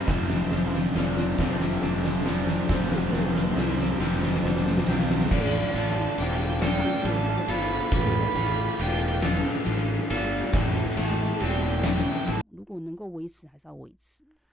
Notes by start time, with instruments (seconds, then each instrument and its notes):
Already playing: overdriven electric guitar C4, string section C4
0.07 fingered electric bass F1, overdriven electric guitar F2 C3 F3, clean electric guitar F3, string section F3 A3 D4 A4, vibraphone E5, kick, snare
0.30 snare
0.51 fingered electric bass F1, clean electric guitar C4, snare
0.74 snare
0.95 fingered electric bass F1, overdriven electric guitar F2 C3 F3, clean electric guitar F3, vibraphone D5, snare
1.17 snare
1.38 fingered electric bass F1, overdriven electric guitar F2 C3 F3, clean electric guitar C4, vibraphone E5, kick, snare
1.60 snare
1.82 fingered electric bass F1, clean electric guitar D4, snare
2.04 snare
2.26 overdriven electric guitar F2 C3 F3, clean electric guitar C4, vibraphone D5, snare
2.47 snare
2.69 fingered electric bass F1, overdriven electric guitar F2 C3 F3, clean electric guitar F3, vibraphone C5, kick, snare
2.92 snare
3.13 fingered electric bass F1, clean electric guitar C4, vibraphone B4, snare
3.35 snare
3.56 fingered electric bass C2, overdriven electric guitar F2 C3 F3, clean electric guitar F3, vibraphone C5, snare
3.79 snare
3.99 fingered electric bass F1, overdriven electric guitar F2 C3 F3, clean electric guitar C4, snare
4.23 snare
4.34 snare
4.43 fingered electric bass F1, clean electric guitar D4, vibraphone C5, snare
4.55 snare
4.66 snare
4.77 snare
4.87 fingered electric bass B1, overdriven electric guitar F2 C3 F3, clean electric guitar C4, vibraphone F5, snare
4.99 snare
5.10 snare
5.21 snare
5.30 fingered electric bass A1, overdriven electric guitar A2 D3 A3 D4 F4, clean electric guitar A2, string section D4 A4 F5 A5, vibraphone D5, kick, crash
5.73 fingered electric bass A1, clean electric guitar D3, overdriven electric guitar A3 D4 F4, violin A5, ride
6.17 fingered electric bass E1, overdriven electric guitar D3 A3 D4 F4, clean electric guitar D4, vibraphone C5, violin G5, ride
6.61 overdriven electric guitar A2 D3 A3 D4 F4, clean electric guitar A4, vibraphone D5, violin G5, snare, ride
7.05 fingered electric bass A1, clean electric guitar F4, violin A5, ride
7.48 fingered electric bass G1, overdriven electric guitar A3 D4 F4, clean electric guitar A4, vibraphone C5, violin B5, ride
7.91 fingered electric bass A1, overdriven electric guitar A2 D3 A3 D4 F4, clean electric guitar A2, vibraphone B4, string section G5, violin B5, kick, ride
8.35 fingered electric bass A1, clean electric guitar D3, overdriven electric guitar A3 D4 F4, vibraphone A4, ride
8.79 fingered electric bass E1, overdriven electric guitar D3 A3 D4 F4, clean electric guitar D4, vibraphone B4, violin G5, ride
9.22 overdriven electric guitar A2 D3 A3 D4 F4, clean electric guitar A4, violin F5, snare, ride
9.66 fingered electric bass A1, clean electric guitar F4, vibraphone A4, ride
10.10 fingered electric bass G1, overdriven electric guitar A3 D4 F4, clean electric guitar A4, vibraphone D5, ride
10.53 fingered electric bass A1, clean electric guitar A2, overdriven electric guitar A2 E3 A3 C4 E4, string section E4 A5, vibraphone E5, kick, ride
10.97 fingered electric bass A1, clean electric guitar A3, overdriven electric guitar A3 C4 E4, violin A5, ride
11.40 fingered electric bass E1, overdriven electric guitar E3 A3 C4 E4, clean electric guitar C4, vibraphone D5, ride
11.45 violin G5
11.83 overdriven electric guitar A2 E3 A3 C4 E4, vibraphone E5, violin G5, snare, ride
12.27 fingered electric bass A1, clean electric guitar E4, violin A5, ride